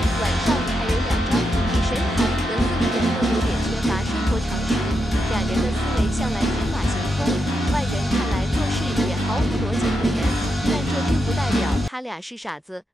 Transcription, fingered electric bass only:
X:1
M:4/4
L:1/8
Q:1/4=141
K:Dm
V:1 name="Fingered electric bass" clef=bass
F,,, F,,, F,,, F,,, F,,, F,,, B,,, F,,, | F,,, C,, F,,,2 F,,,2 F,, C,, | D,,, D,,, D,,, C,, D,,,2 G,,, D,,, | D,,,2 D,,,2 D,,,2 D,,, F,,, |
G,,, G,,, G,,, F,, G,,,2 C,, G,,, | G,,,2 G,,,2 G,,,2 D,,, ^F,,, | G,,, G,,, G,,, F,, G,,,2 C,, G,,, |]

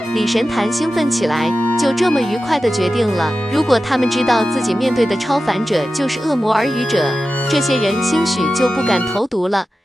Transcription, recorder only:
X:1
M:3/4
L:1/8
Q:1/4=137
K:Bbphr
V:1 name="Recorder"
F2 F4 | F4- F z | A2 A4 | F4 F2 |
G2 G3 z | A4 A2 | B2 B4 |]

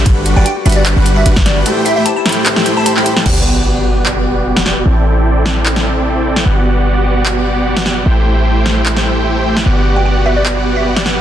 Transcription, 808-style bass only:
X:1
M:4/4
L:1/16
Q:"Swing 16ths" 1/4=150
K:G
V:1 name="808-style bass" clef=bass
G,,,3 G,,, z2 G,,,3 G,,,3 G,,,4 | z16 | G,,,16 | A,,,16 |
G,,,16 | A,,,16 | G,,,16 |]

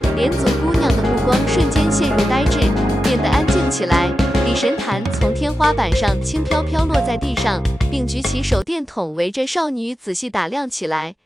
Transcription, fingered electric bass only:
X:1
M:4/4
L:1/8
Q:"Swing" 1/4=139
K:Db
V:1 name="Fingered electric bass" clef=bass
E,, C,, D,, B,,, A,,, F,,, =A,,,2 | A,,, G,,, B,,,2 A,,, G,,, =D,,2 | D,, z D,, D,, D,, z3 | D,, B,,, A,,,2 C,, D,, E,,2 |
B,,, D,, C,,2 D,,2 =G,,,2 |]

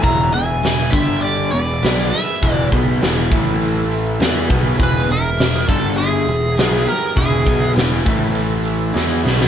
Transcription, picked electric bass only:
X:1
M:4/4
L:1/8
Q:1/4=101
K:Emix
V:1 name="Picked electric bass" clef=bass
E,,, E,,, E,,, =G,,,2 E,,, B,,, z | E,,, B,,, E,,, A,,,3 E,, B,,, | E,,, E,,, E,,, =G,,,2 E,,, B,,, z | E,,, B,,, E,,, A,,,3 E,, B,,, |]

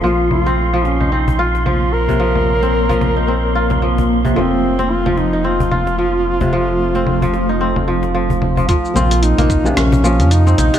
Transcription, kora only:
X:1
M:4/4
L:1/16
Q:"Swing 16ths" 1/4=111
K:none
V:1 name="Kora" clef=bass
F, z2 C2 F, z _E C z F2 F, z2 C, | F, z2 C2 F, z _E C z F2 F, z2 C, | F, z2 C2 F, z _E C z F2 F, z2 C, | F, z2 C2 F, z _E C z F, z F, z2 F, |
F, z C3 _B, z C, z2 F,3 C _E C, |]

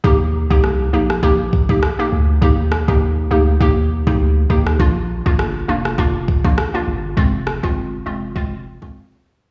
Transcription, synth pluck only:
X:1
M:4/4
L:1/16
Q:"Swing 16ths" 1/4=101
K:Eb
V:1 name="Synth pluck"
[B,EG] z2 [B,EG]3 [B,EG]2 [B,EG] z2 [B,EG] z [B,EG] z2 | [B,EG] z2 [B,EG]3 [B,EG]2 [B,EG] z2 [B,EG]3 [B,EG]2 | [B,DF] z2 [B,DF]3 [B,DF]2 [B,DF] z2 [B,DF] z [B,DF] z2 | [A,CF] z2 [A,CF]3 [A,CF]2 [A,CF] z2 [A,CF] z4 |]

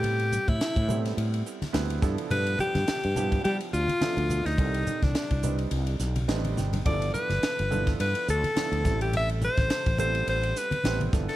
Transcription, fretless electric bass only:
X:1
M:4/4
L:1/16
Q:"Swing 16ths" 1/4=105
K:Am
V:1 name="Fretless electric bass" clef=bass
A,,3 A,, z A,,3 A,,2 z2 D,,2 G,, z | G,,2 z G,, z G,,3 G, z D,, z2 D,,2 D,, | C,,2 z C,, z C,,3 C,,2 B,,,2 A,,,2 G,,,2 | G,,,2 z G,,, z G,,,3 G,, z D,, z2 D,, A,,,2- |
A,,,3 A,,, z A,,,3 A,,,2 z2 A,,,2 G,,, z |]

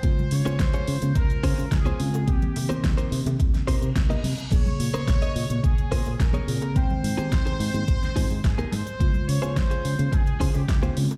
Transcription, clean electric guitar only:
X:1
M:4/4
L:1/16
Q:1/4=107
K:Dblyd
V:1 name="Clean electric guitar"
z3 [DFAc] z [DFAd] z4 [DFAc]2 z [DFAc] z2 | z3 [EGBc] z [EGBc] z4 [EGBc]2 z [EGBe] z2 | z3 [DABc] z [DABe] z4 [DABc]2 z [DABd] z2 | z3 [EGAc] z [EGAc] z4 [EGAc]2 z [EGAB] z2 |
z3 [DFAc] z [DFAc] z4 [DFAc]2 z [DFAc] z2 |]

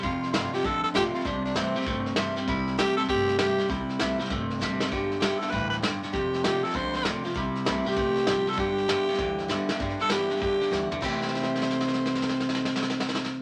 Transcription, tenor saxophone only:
X:1
M:4/4
L:1/8
Q:"Swing" 1/4=196
K:C
V:1 name="Tenor saxophone"
F2 F G A A G F | D D C4 z2 | E2 G A G2 G2 | E4 z4 |
G2 G A B B z2 | G2 G A c c z2 | E2 E G4 A | G6- G z |
z A G2 G3 z | c8- | c8 |]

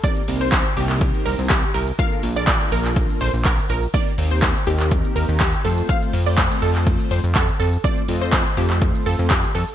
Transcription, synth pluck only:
X:1
M:4/4
L:1/16
Q:1/4=123
K:Fmix
V:1 name="Synth pluck"
d2 z c c2 G z3 B z G z B z | f2 z d d2 B z3 c z B z B z | d2 z c c2 G z3 B z G z A z | f2 z d c2 A z3 c z A z A z |
d2 z c c2 G z3 A z G z A z |]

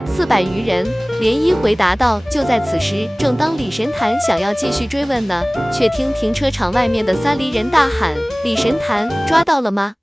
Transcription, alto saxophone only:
X:1
M:4/4
L:1/8
Q:"Swing" 1/4=153
K:Gdor
V:1 name="Alto saxophone"
z3 A c B A2 | z3 d f e d2 | z3 d f e d2 | z3 d f e d2 |
z2 c A B D F B | A B ^c e d f g f |]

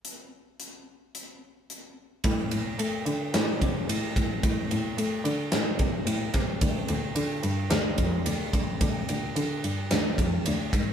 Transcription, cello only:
X:1
M:4/4
L:1/8
Q:1/4=110
K:Am
V:1 name="Cello" clef=bass
z8 | A,, A,, A, D, A,, C, A,, A,, | A,, A,, A, D, A,, C, A,, C, | D,, D,, D, G,, D,, F,, D,, D,, |
D,, D,, D, G,, D,, F,, D,, ^G,, |]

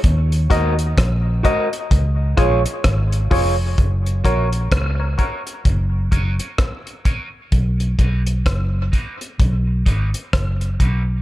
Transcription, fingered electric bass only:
X:1
M:4/4
L:1/16
Q:"Swing 16ths" 1/4=64
K:F#
V:1 name="Fingered electric bass" clef=bass
D,,2 D,,2 A,,,2 z2 C,,2 A,,, z G,,,2 E,,,2 | F,,,2 A,,,2 C,,2 z2 F,,,2 F,,, z4 z | B,,,2 B,,,2 F,,,2 z2 B,,,2 G,,, z F,,,2 B,,,2 |]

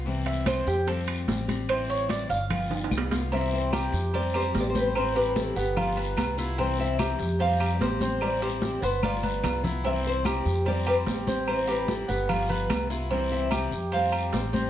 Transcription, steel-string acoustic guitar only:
X:1
M:4/4
L:1/8
Q:1/4=147
K:C
V:1 name="Steel-string acoustic guitar"
[C,E,G,CE]2 [E,G,CE] z [F,G,CG]2 [F,G,CG] [G,CG] | [E,G,CE]2 [E,G,CE] z [G,B,F]2 [G,B,F] [B,F] | [C,E,G,CE]2 [E,G,CE] z [F,G,CG]2 [F,G,CG] [G,CG] | [E,G,CE]2 [E,G,CE] z [G,B,F]2 [G,B,F] [B,F] |
[C,E,G,CE]2 [E,G,CE] z [F,G,CG]2 [F,G,CG] [G,CG] | [E,G,CE]2 [E,G,CE] z [G,B,F]2 [G,B,F] [B,F] | [C,E,G,CE]2 [E,G,CE] z [F,G,CG]2 [F,G,CG] [G,CG] | [E,G,CE]2 [E,G,CE] z [G,B,F]2 [G,B,F] [B,F] |
[C,E,G,CE]2 [E,G,CE] z [F,G,CG]2 [F,G,CG] [G,CG] |]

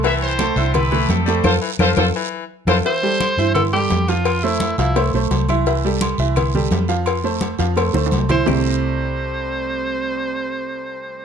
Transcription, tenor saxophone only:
X:1
M:4/4
L:1/8
Q:1/4=171
K:C
V:1 name="Tenor saxophone"
z8 | z8 | c4 A G2 F- | F E2 E2 z3 |
z8 | z6 z c | c8- | c8 |]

